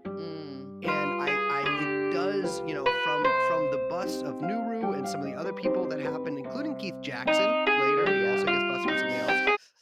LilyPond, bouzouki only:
\new Staff \with { instrumentName = "Bouzouki" } { \time 4/4 \key c \minor \tempo 4 = 75 r4 f'8 aes'8 g'4. b'8 | c''2. r4 | r4 ees'8 aes'8 g'8 f'8 ees'8 g'16 aes'16 | }